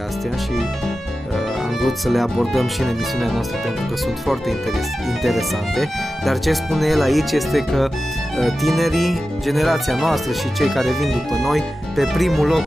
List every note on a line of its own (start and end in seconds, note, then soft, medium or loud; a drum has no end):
0.08 0.31 A1 medium
0.08 0.26 E3 medium
0.08 0.26 G3 medium
0.08 0.26 C#4 medium
0.08 0.27 E4 medium
0.08 0.27 A4 medium
0.32 0.55 B1 medium
0.32 0.43 E3 medium
0.32 0.43 G3 medium
0.32 0.43 C#4 medium
0.32 0.43 E4 medium
0.32 0.43 A4 medium
0.36 0.48 C#5 medium
0.47 0.56 C#4 soft
0.47 0.57 E4 soft
0.47 0.56 A4 medium
0.47 0.62 D5 medium
0.56 0.80 C#2 medium
0.56 0.75 E3 medium
0.56 0.75 G3 medium
0.56 0.75 C#4 medium
0.56 0.76 E4 medium
0.56 0.76 A4 medium
0.56 0.75 E5 medium
0.74 1.08 C#5 medium
0.80 1.05 E2 medium
0.80 0.92 E3 medium
0.80 0.92 G3 loud
0.80 0.92 C#4 medium
0.80 0.92 E4 medium
0.80 0.92 A4 loud
1.05 1.30 D2 medium
1.05 1.24 D3 medium
1.05 1.25 A3 medium
1.05 1.25 C4 medium
1.05 1.25 F#4 medium
1.05 1.25 A4 medium
1.30 1.43 F#2 medium
1.30 1.41 D3 medium
1.30 1.41 A3 medium
1.30 1.42 C4 medium
1.30 1.42 F#4 medium
1.30 1.42 A4 medium
1.30 1.49 D5 medium
1.44 1.54 C4 soft
1.44 1.55 F#4 medium
1.44 1.55 A4 medium
1.44 1.58 E5 medium
1.44 muted upright bass stroke soft
1.55 1.79 D2 medium
1.55 1.73 D3 medium
1.55 1.73 A3 medium
1.55 1.73 C4 medium
1.55 1.74 F#4 medium
1.55 1.74 A4 medium
1.55 1.70 F#5 loud
1.71 2.03 D5 medium
1.80 2.03 F#2 medium
1.80 1.90 D3 medium
1.80 1.90 A3 medium
1.80 1.91 C4 medium
1.80 1.91 F#4 medium
1.80 1.91 A4 loud
2.03 2.27 A2 medium
2.03 2.23 E3 medium
2.03 2.23 G3 medium
2.03 2.23 C#4 medium
2.03 2.23 E4 medium
2.03 2.23 A4 medium
2.28 2.52 F#2 medium
2.28 2.39 E3 medium
2.28 2.39 G3 medium
2.28 2.40 C#4 medium
2.28 2.40 E4 medium
2.28 2.40 A4 loud
2.43 2.53 C#4 soft
2.43 2.53 E4 soft
2.43 2.58 G#4 medium
2.43 2.53 A4 medium
2.53 2.77 G2 medium
2.53 2.71 E3 medium
2.53 2.71 G3 medium
2.53 2.72 C#4 medium
2.53 2.72 E4 medium
2.53 2.72 A4 medium
2.53 2.73 A4 medium
2.71 2.83 B4 medium
2.77 3.00 E2 medium
2.77 2.88 E3 medium
2.77 2.88 G3 medium
2.77 2.89 C#4 medium
2.77 2.89 E4 medium
2.77 2.89 A4 loud
2.82 2.94 C#5 medium
2.96 3.07 D5 loud
3.01 3.25 C#2 medium
3.01 3.20 E3 medium
3.01 3.20 G3 medium
3.01 3.21 C#4 medium
3.01 3.21 E4 medium
3.01 3.21 A4 medium
3.06 3.21 C#5 medium
3.20 3.32 E4 medium
3.26 3.50 B1 medium
3.26 3.37 E3 medium
3.26 3.37 G3 medium
3.26 3.38 C#4 medium
3.26 3.38 E4 medium
3.26 3.38 A4 loud
3.30 3.42 G4 medium
3.42 3.51 C#4 soft
3.42 3.52 E4 medium
3.42 3.55 B4 medium
3.51 3.74 A1 medium
3.51 3.70 E3 medium
3.51 3.70 G3 medium
3.51 3.70 C#4 medium
3.51 3.70 E4 medium
3.51 3.70 A4 medium
3.51 3.69 C#5 loud
3.67 3.78 B4 medium
3.75 3.99 C#2 medium
3.75 3.86 E3 medium
3.75 3.86 G3 medium
3.75 3.86 C#4 medium
3.75 3.86 E4 medium
3.75 3.89 A4 medium
3.75 3.86 A4 loud
3.89 4.03 B4 medium
4.01 4.24 D2 medium
4.01 4.19 D3 medium
4.01 4.19 A3 medium
4.01 4.19 C4 medium
4.01 4.19 F#4 medium
4.01 4.19 A4 medium
4.01 4.14 C5 medium
4.15 4.28 E4 medium
4.25 4.49 E2 medium
4.25 4.35 D3 medium
4.25 4.35 A3 medium
4.25 4.35 C4 medium
4.25 4.35 F#4 medium
4.25 4.39 A4 medium
4.25 4.36 A4 medium
4.39 4.49 C4 soft
4.39 4.50 F#4 medium
4.39 4.49 A4 medium
4.39 4.53 C5 medium
4.49 4.73 F#2 medium
4.49 4.67 D3 medium
4.49 4.68 A3 medium
4.49 4.68 C4 medium
4.49 4.68 F#4 medium
4.49 4.68 A4 medium
4.49 4.67 B4 medium
4.66 4.77 D5 loud
4.73 4.97 D2 medium
4.73 4.84 D3 medium
4.73 4.84 A3 loud
4.73 4.84 C4 medium
4.73 4.84 F#4 medium
4.73 4.84 A4 loud
4.73 4.85 F#5 medium
4.83 4.95 A5 loud
4.93 5.03 G5 medium
4.97 5.20 D#2 medium
4.97 5.16 D#3 medium
4.97 5.17 F#3 medium
4.97 5.17 C4 medium
4.97 5.17 D#4 medium
4.97 5.17 A4 medium
5.02 5.17 F#5 medium
5.16 5.27 D#5 medium
5.21 5.46 F2 medium
5.21 5.33 D#3 medium
5.21 5.33 F#3 medium
5.21 5.33 C4 medium
5.21 5.33 D#4 medium
5.21 5.34 A4 medium
5.26 5.42 F5 loud
5.37 5.48 C4 soft
5.37 5.47 D#4 medium
5.37 5.47 A4 medium
5.37 5.52 D5 loud
5.46 5.69 F#2 medium
5.46 5.65 D#3 medium
5.46 5.66 F#3 medium
5.46 5.66 C4 medium
5.46 5.66 D#4 medium
5.46 5.66 A4 medium
5.46 5.62 D#5 medium
5.63 5.76 F5 loud
5.70 5.94 G#2 medium
5.70 5.82 D#3 medium
5.70 5.83 F#3 medium
5.70 5.83 C4 loud
5.70 5.83 D#4 loud
5.74 5.83 A4 medium
5.74 5.86 F#5 loud
5.87 6.19 G5 loud
5.95 6.07 A2 medium
5.95 6.15 E3 medium
5.95 6.15 G3 medium
5.95 6.15 C#4 medium
5.95 6.15 E4 medium
5.99 6.15 A4 medium
6.08 muted upright bass stroke soft
6.19 6.43 F#2 medium
6.19 6.31 E3 medium
6.19 6.31 G3 medium
6.19 6.31 C#4 medium
6.19 6.31 E4 medium
6.19 6.31 A4 medium
6.34 6.46 C#4 soft
6.34 6.45 E4 medium
6.34 6.44 A4 medium
6.43 6.67 E2 medium
6.43 6.64 E3 medium
6.43 6.64 G3 medium
6.43 6.64 C#4 medium
6.43 6.64 E4 medium
6.43 6.82 G5 medium
6.47 6.64 A4 medium
6.67 6.92 C#2 medium
6.67 6.80 E3 medium
6.67 6.80 G3 medium
6.67 6.80 C#4 loud
6.67 6.80 E4 loud
6.67 6.80 A4 loud
6.85 6.98 F#5 medium
6.92 7.17 F#2 medium
6.92 7.12 C#3 medium
6.92 7.12 E3 medium
6.92 7.12 A#3 medium
6.92 7.12 C#4 medium
6.92 7.12 F#4 medium
6.96 7.13 E5 medium
7.11 7.47 C#5 medium
7.18 7.42 D2 medium
7.18 7.28 C#3 medium
7.18 7.28 E3 medium
7.18 7.29 A#3 medium
7.18 7.29 C#4 medium
7.18 7.29 F#4 medium
7.32 7.42 A#3 soft
7.32 7.42 C#4 soft
7.32 7.42 F#4 medium
7.42 7.66 C#2 medium
7.42 7.60 C#3 medium
7.42 7.61 E3 medium
7.42 7.61 A#3 medium
7.42 7.61 C#4 medium
7.42 7.61 F#4 medium
7.42 7.58 E5 medium
7.67 7.91 C2 medium
7.67 7.77 C#3 loud
7.67 7.77 E3 medium
7.67 7.78 A#3 loud
7.67 7.78 C#4 loud
7.67 7.78 F#4 loud
7.91 8.15 B1 medium
7.91 8.10 B2 medium
7.91 8.10 F#3 medium
7.91 8.10 A3 medium
7.91 8.10 D4 medium
7.91 8.10 F#4 medium
7.91 8.28 A5 loud
8.15 8.39 A1 medium
8.15 8.27 B2 medium
8.15 8.27 F#3 medium
8.15 8.27 A3 medium
8.15 8.27 D4 medium
8.15 8.27 F#4 medium
8.31 8.41 A3 soft
8.31 8.41 D4 medium
8.31 8.41 F#4 medium
8.31 8.44 G5 medium
8.40 8.64 C#2 medium
8.40 8.59 B2 medium
8.40 8.60 F#3 medium
8.40 8.60 A3 medium
8.40 8.60 D4 medium
8.40 8.60 F#4 medium
8.40 8.55 F#5 medium
8.56 8.88 D5 medium
8.65 8.89 D2 medium
8.65 8.76 B2 medium
8.65 8.76 F#3 loud
8.65 8.76 A3 loud
8.65 8.76 D4 loud
8.65 8.77 F#4 loud
8.89 9.13 E2 medium
8.89 9.08 E3 medium
8.89 9.08 B3 medium
8.89 9.08 D4 medium
8.89 9.08 G#4 medium
8.89 9.00 E5 loud
9.13 9.37 G#2 medium
9.13 9.24 E3 medium
9.13 9.25 B3 medium
9.13 9.25 D4 medium
9.13 9.25 G#4 loud
9.30 9.39 B3 soft
9.30 9.39 D4 medium
9.38 9.62 C#3 medium
9.38 9.57 E3 medium
9.38 9.57 B3 medium
9.38 9.58 D4 medium
9.38 9.57 G#4 medium
9.54 9.66 B4 medium
9.62 9.86 B2 medium
9.62 9.74 E3 medium
9.62 9.74 B3 loud
9.62 9.74 D4 loud
9.62 9.74 G#4 loud
9.62 9.81 D5 loud
9.80 9.92 F#5 loud
9.87 10.10 A2 medium
9.87 10.05 E3 medium
9.87 10.06 G3 medium
9.87 10.06 C#4 medium
9.87 10.06 E4 medium
9.87 10.06 A4 medium
9.87 10.00 G5 loud
9.99 10.09 E5 medium
10.07 10.24 E2 loud
10.07 10.17 C#5 medium
10.12 10.22 E3 medium
10.12 10.22 G3 medium
10.12 10.22 C#4 medium
10.12 10.23 E4 loud
10.12 10.23 A4 medium
10.12 10.31 A4 medium
10.24 10.36 C#4 medium
10.24 10.36 E4 medium
10.24 10.36 A4 medium
10.24 muted upright bass stroke soft
10.29 10.41 B4 loud
10.36 10.59 G2 medium
10.36 10.54 E3 medium
10.36 10.55 G3 medium
10.36 10.55 C#4 medium
10.36 10.55 E4 medium
10.36 10.55 A4 medium
10.36 10.51 C#5 medium
10.53 10.65 D5 loud
10.59 10.83 F#2 medium
10.59 10.71 E3 loud
10.59 10.71 G3 loud
10.59 10.71 C#4 loud
10.59 10.71 E4 loud
10.59 10.71 A4 loud
10.64 10.76 E5 loud
10.78 10.89 C#5 loud
10.84 11.08 E2 medium
10.84 11.03 E3 medium
10.84 11.03 B3 medium
10.84 11.03 D4 medium
10.84 11.04 G#4 medium
10.84 11.04 D5 loud
11.02 11.15 D#5 loud
11.08 11.22 C#2 medium
11.08 11.20 E3 medium
11.08 11.20 B3 medium
11.08 11.20 D4 loud
11.08 11.20 G#4 medium
11.13 11.25 E5 medium
11.23 11.33 B3 medium
11.23 11.34 D4 medium
11.23 11.33 G#4 medium
11.23 muted upright bass stroke soft
11.27 11.58 G#5 loud
11.33 11.46 B1 loud
11.33 11.52 E3 medium
11.33 11.52 B3 medium
11.33 11.52 D4 medium
11.33 11.52 G#4 medium
11.47 muted upright bass stroke soft
11.57 11.82 G#1 medium
11.57 11.68 E3 loud
11.57 11.69 B3 loud
11.57 11.69 D4 loud
11.57 11.69 G#4 loud
11.82 12.05 A1 medium
11.82 12.01 E3 medium
11.82 12.01 G3 medium
11.82 12.01 C#4 medium
11.82 12.02 E4 medium
11.82 12.01 A4 medium
11.99 12.12 E5 medium
12.06 12.30 B1 medium
12.06 12.17 E3 medium
12.06 12.18 G3 medium
12.06 12.18 C#4 medium
12.06 12.18 E4 medium
12.06 12.18 A4 medium
12.10 12.23 D5 medium
12.22 12.32 C#4 soft
12.22 12.32 E4 medium
12.22 12.32 A4 medium
12.22 12.36 C5 loud
12.31 12.54 C#2 medium
12.31 12.50 E3 medium
12.31 12.50 G3 medium
12.31 12.50 C#4 medium
12.31 12.51 E4 medium
12.31 12.51 A4 medium
12.31 12.46 C#5 medium
12.47 12.60 E5 medium
12.54 12.65 E2 medium
12.54 12.65 E3 medium
12.54 12.65 G3 medium
12.54 12.65 C#4 loud
12.54 12.65 E4 medium
12.54 12.65 A4 medium
12.59 12.65 F#5 medium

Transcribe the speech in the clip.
astea și Uh, am vrut să le abordăm și în emisiunea noastră pentru că sunt foarte interes- interesante, dar ce spune el aici este că uh, tinerii, generația noastră și cei care vin după noi, pe primul loc